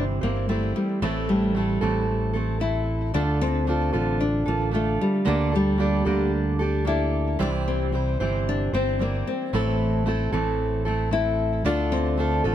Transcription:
Already playing: G1 C3 E3 G3 C4 E4 C5
0.21 G1 G3 A#3 C4 E4 C5
0.49 G3 A3 C4 E4 C5
0.76 G3
1.02 A1 A2 E3 A3 C4 E4 A4
1.29 G3
1.55 A3 C4 E4 A4
1.81 A1 A2 E3 A3 C4 E4 A4
2.33 A3 C4 E4 A4
2.60 A3 C4 E4 A4
3.14 D2 D3 A3 D4 F4 A4
3.41 C4 D4 F4 A4
3.67 A3 D4 F4 A4
3.93 A1 D3 A3 D4 F4 A4
4.21 D4
4.46 A1 A#3 D4 F4 A4
4.71 A3 D4 F4 A4
5.01 G3
5.25 D2 D3 A3 A#3 D4 G4 A4
5.52 G3 D4 G4 A4
5.78 A#3 D4 G4 A4
6.05 D2 D3 A#3 D4 G4 A4
6.59 D4 G4 A4
6.85 A#3 D4 E4 G4 A4
7.39 C2 C3 E3 G3 C4 D4 E4 C5
7.68 C4
7.92 G3 C4 E4 C5
8.20 G1 C3 E3 G3 C4 E4 C5
8.49 D4
8.73 G1 G3 C4 E4 C5
8.99 G3 A#3 C4 E4 C5
9.27 C4
9.53 A1 A2 E3 A3 C4 E4 A4
10.06 A3 C4 E4 A4
10.32 A1 A2 E3 A3 C4 E4 A4
10.85 A3 C4 E4 A4
11.11 A3 C4 E4 A4
11.64 D2 D3 A3 D4 F4 A4
11.92 C4
12.17 A3 D4 F4 A4
12.44 A1 D3 A3 D4 F4 A4

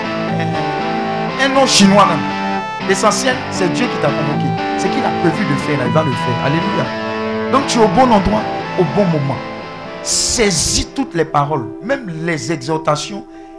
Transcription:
0.04 A2 E3 A3 E4
0.27 A2 E3 G4
0.51 D3 D4 G4
0.55 A3
0.79 A2 E3 A3
1.28 C3 G3 C4 C5
1.55 D3 A3 D4
1.81 A2 E3 A4
2.05 G2 D3 G3
2.30 G3 D4 G4
2.54 muted overdriven electric guitar stroke
2.80 C3 G3 C4
3.31 G2 D3 G3
3.55 D3 A3 D4
3.82 A2 E3 A3
4.08 A2 E3 A3 E4
4.33 A2 E3 G4
4.58 D3 A3 D4 G4
4.85 A2 E3 A3
5.33 C3 G3 C4 C5
5.61 D3 A3 D4
5.84 A2 E3 B4
6.12 E3 B3 E4
6.61 A2 E3 A3
6.85 A3 E4 A4
7.60 A2 E3 A3
8.12 A2 E3 A3 C4 E4
8.36 A2 E3 A3 C4 E4 G4
8.59 A2 E3 A3 C4 E4
8.64 A4
8.85 A2 E3 A3 C4 E4
9.08 A2 E3 A3 C4 E4 B4
9.14 C5
9.34 A2 E3 A3 C4 E4
9.61 A2 E3 A3 C4 E4
9.85 A2 E3 A3 C4 E4 D5
10.10 F3 A3 C4 F4
10.36 F3 A3 C4 F4
10.62 F3 A3 C4 F4 C5
10.88 F3 A3 C4 F4
11.14 F3 A3 C4 F4
11.39 F3 A3 C4 F4 G4
11.64 F3 A3 C4 F4 A4
11.91 F3 A3 C4 F4

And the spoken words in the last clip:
euh, un nom chinois même. L'essentiel, c'est Dieu qui t'a convoqué. Ce qu'il a prévu de faire, là, il va le faire. Alléluia. Donc tu es au bon endroit, au bon moment. Saisis toutes les paroles, même les exhortations,